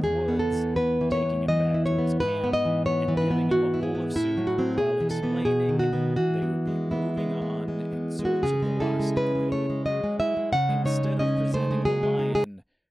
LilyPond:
\new Staff \with { instrumentName = "Nylon-string guitar" } { \time 3/4 \key e \major \tempo 4 = 88 << { gis'8 a'8 b'8 cis''8 dis''8 cis''8 | b'8 dis''8 cis''8 b'8 fis'8 gis'8 | e'8 fis'8 gis'8 a'8 gis'8 fis'8 | fis'4 e'4. r16 fis'16 |
\key cis \minor gis'8 a'8 b'8 cis''8 dis''8 e''8 | fis''8 cis''8 dis''8 bis'8 gis'8. gis'16 | } \\ { \tuplet 3/2 { e,8 b8 e8 b8 e8 b8 e8 e'8 b8 } | \tuplet 3/2 { gis,8 b8 e8 b8 e8 b8 e8 e'8 b8 } | \tuplet 3/2 { a,8 fis8 <fis c'>8 b,8 e8 <e b>8 b,8 dis8 <dis b>8 } | \tuplet 3/2 { e8 b8 gis8 b8 gis8 b8 gis8 b8 gis8 } |
cis16 gis16 e'16 gis16 cis'16 gis16 a16 gis16 fis16 gis16 e'16 gis16 | cis16 gis16 dis'16 gis16 cis'16 gis16 a16 gis16 fis16 gis16 dis'16 gis16 | } >> }